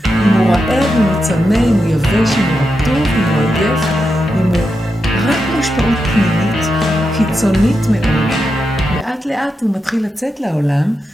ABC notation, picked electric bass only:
X:1
M:4/4
L:1/8
Q:"Swing" 1/4=80
K:Am
V:1 name="Picked electric bass" clef=bass
A,,, ^D,,2 A,,, A,,, A,,, C,, =D,, | A,,, ^D,,2 A,,, A,,, A,,, C,, =D,, | A,,, ^D,,2 A,,, A,,, A,,, C,, =D,, |]